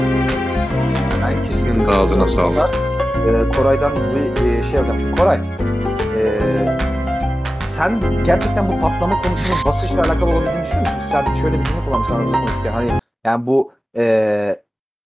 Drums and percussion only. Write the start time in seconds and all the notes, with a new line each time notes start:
0.15 tambourine
0.29 clap, tambourine
0.56 tambourine
0.70 tambourine
0.96 clap, tambourine
1.12 clap, tambourine
1.37 tambourine
1.52 tambourine
1.79 tambourine
1.93 clap, tambourine
2.18 tambourine
2.32 tambourine
2.59 tambourine
2.74 clap, tambourine
2.99 tambourine
3.14 tambourine
3.40 tambourine
3.54 clap, tambourine
3.81 tambourine
3.95 tambourine
4.22 tambourine
4.37 clap, tambourine
4.62 tambourine
4.77 tambourine
5.04 tambourine
5.18 clap, tambourine
5.44 tambourine
5.58 tambourine
5.85 tambourine
6.00 clap, tambourine
6.25 tambourine
6.40 tambourine
6.66 tambourine
6.80 clap, tambourine
7.07 tambourine
7.20 tambourine
7.46 clap, tambourine
7.62 clap, tambourine
7.87 tambourine
8.01 tambourine
8.28 tambourine
8.42 clap, tambourine
8.69 tambourine
8.83 tambourine
9.09 tambourine
9.24 clap, tambourine
9.50 tambourine
9.65 tambourine
9.91 tambourine
10.05 clap, tambourine
10.31 tambourine
10.45 tambourine
10.71 tambourine
10.86 clap, tambourine
11.12 tambourine
11.26 tambourine
11.52 tambourine
11.66 clap, tambourine
11.93 tambourine
12.07 tambourine
12.34 tambourine
12.48 clap, tambourine
12.73 tambourine
12.89 tambourine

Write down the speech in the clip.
Ben kesinlikle Senin de ağzına sağlık e, Koray'dan bir e, şey alacağım. Şimdi Koray e, sen gerçekten bu patlama konusunun basınçla alakalı olabildiğini düşünüyor musun? Sen şöyle bir cümle kullanmıştın aramızda konuşurken hani yani bu e,